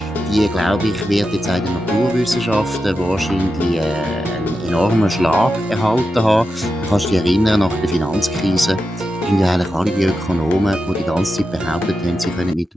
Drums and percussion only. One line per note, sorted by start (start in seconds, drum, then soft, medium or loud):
0.16 cowbell loud
0.16 long guiro medium
0.16 maracas medium
0.38 maracas soft
0.59 cowbell medium
0.59 short guiro medium
0.59 maracas soft
0.80 cowbell medium
0.80 short guiro medium
0.80 maracas medium
1.02 cowbell loud
1.02 long guiro medium
1.02 maracas medium
1.23 maracas soft
1.45 cowbell medium
1.45 short guiro medium
1.45 maracas soft
1.66 short guiro medium
1.66 maracas medium
1.87 cowbell loud
1.87 long guiro medium
1.87 maracas medium
2.09 maracas soft
2.31 cowbell medium
2.31 short guiro medium
2.31 maracas soft
2.52 cowbell medium
2.52 short guiro medium
2.52 maracas medium
2.74 cowbell medium
2.74 long guiro medium
2.74 maracas medium
2.96 maracas soft
3.17 cowbell medium
3.17 short guiro medium
3.17 maracas soft
3.39 cowbell medium
3.39 short guiro medium
3.39 maracas medium
3.60 cowbell loud
3.60 long guiro medium
3.60 maracas medium
3.83 maracas soft
4.03 cowbell medium
4.03 short guiro medium
4.03 maracas soft
4.25 cowbell medium
4.25 short guiro medium
4.25 maracas medium
4.46 cowbell loud
4.46 long guiro medium
4.46 maracas medium
4.68 maracas soft
4.89 cowbell medium
4.89 short guiro medium
4.89 maracas soft
5.11 short guiro medium
5.11 maracas medium
5.32 cowbell loud
5.32 long guiro medium
5.32 maracas medium
5.54 maracas soft
5.76 cowbell medium
5.76 short guiro medium
5.76 maracas soft
5.97 cowbell medium
5.97 short guiro medium
5.97 maracas medium
6.18 cowbell loud
6.18 long guiro medium
6.18 maracas medium
6.40 maracas soft
6.62 cowbell medium
6.62 short guiro medium
6.62 maracas soft
6.83 cowbell medium
6.83 short guiro medium
6.83 maracas medium
7.05 cowbell loud
7.05 long guiro medium
7.05 maracas medium
7.27 maracas soft
7.48 cowbell medium
7.48 short guiro medium
7.48 maracas soft
7.70 cowbell medium
7.70 short guiro medium
7.70 maracas medium
7.92 cowbell loud
7.92 long guiro medium
7.92 maracas medium
8.14 maracas soft
8.35 cowbell medium
8.35 short guiro medium
8.35 maracas soft
8.57 short guiro medium
8.57 maracas medium
8.79 high bongo medium
8.79 long guiro medium
9.22 high bongo medium
9.22 short guiro medium
9.44 short guiro medium
9.65 high bongo medium
9.65 long guiro medium
10.08 high bongo medium
10.08 low bongo medium
10.08 short guiro medium
10.30 short guiro medium
10.51 high bongo medium
10.51 long guiro medium
10.74 high bongo soft
10.94 high bongo medium
10.94 short guiro medium
11.16 high bongo soft
11.16 short guiro medium
11.38 high bongo medium
11.38 long guiro medium
11.60 high bongo soft
11.82 high bongo medium
11.82 low bongo medium
11.82 short guiro medium
12.03 short guiro medium
12.24 high bongo medium
12.24 long guiro medium